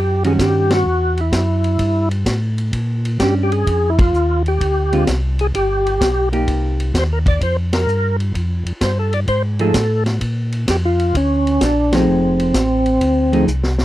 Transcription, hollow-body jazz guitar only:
0.24 0.83 D#3 soft
0.24 0.83 G3 medium
0.24 0.83 C#4 medium
0.24 0.84 F#4 medium
3.21 3.93 C#4 medium
3.21 3.93 D4 medium
4.92 5.06 D3 medium
4.92 5.06 G#3 medium
4.92 5.06 C4 medium
4.92 5.06 F4 medium
6.32 6.91 A#3 medium
6.32 6.91 D#4 medium
6.32 6.92 G4 medium
9.60 9.73 F3 medium
9.60 9.73 A3 medium
9.60 9.73 D#4 medium
9.60 9.74 G#4 medium
11.93 12.52 F3 medium
11.93 12.52 A3 medium
11.93 12.52 D#4 medium
11.93 12.52 G#4 medium
13.33 13.46 F3 medium
13.33 13.46 A3 medium
13.33 13.47 D#4 medium
13.33 13.47 G#4 medium

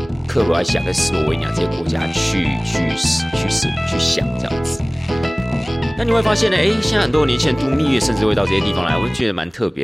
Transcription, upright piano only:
0.40 0.60 B3 medium
0.40 0.60 E4 medium
0.40 0.60 G#4 loud
0.99 1.19 B3 medium
0.99 1.19 E4 medium
0.99 1.19 G#4 medium
1.57 1.77 C4 medium
1.57 1.77 E4 medium
1.57 1.78 A4 medium
2.15 2.36 C4 medium
2.15 2.36 E4 medium
2.15 2.36 A4 medium
2.74 2.94 C4 medium
2.74 2.95 E4 medium
2.74 2.95 A4 medium
3.33 3.53 C4 medium
3.33 3.53 E4 medium
3.33 3.54 A4 medium
3.92 4.12 B3 medium
3.92 4.12 E4 medium
3.92 4.12 G#4 medium
4.50 4.71 B3 medium
4.50 4.71 E4 medium
4.50 4.71 G#4 loud
5.09 5.29 B3 loud
5.09 5.30 E4 medium
5.09 5.30 G#4 loud
5.67 5.88 B3 medium
5.67 5.88 E4 medium
5.67 5.88 G#4 medium
6.26 6.46 C4 medium
6.26 6.47 E4 medium
6.26 6.47 A4 medium
6.84 7.05 C4 medium
6.84 7.05 E4 medium
6.84 7.05 A4 medium
7.43 7.63 C4 medium
7.43 7.63 E4 medium
7.43 7.64 A4 medium
7.57 7.71 D5 medium
7.72 7.85 E5 medium
7.86 8.00 G#5 medium
8.01 8.22 C4 medium
8.01 8.22 E4 medium
8.01 8.22 A4 loud
8.01 8.15 A5 medium
8.17 8.31 G#5 medium
8.61 8.81 B3 medium
8.61 8.81 E4 medium
8.61 8.81 G#4 medium

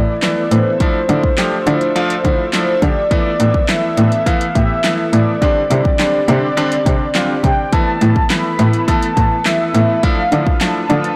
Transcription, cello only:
0.51 0.59 A2 medium
1.09 1.17 D3 loud
1.67 1.75 D3 loud
2.25 2.33 D3 medium
2.82 2.90 D3 medium
3.40 3.48 A2 loud
3.98 4.06 A2 loud
4.55 4.63 A2 medium
5.13 5.21 A2 medium
5.71 5.79 C3 loud
6.28 6.36 C3 loud
6.86 6.94 C3 medium
7.44 7.52 C3 medium
8.01 8.09 A2 loud
8.59 8.67 A2 loud
9.17 9.25 A2 medium
9.74 9.82 A2 medium
10.32 10.40 D3 loud
10.90 10.98 D3 loud

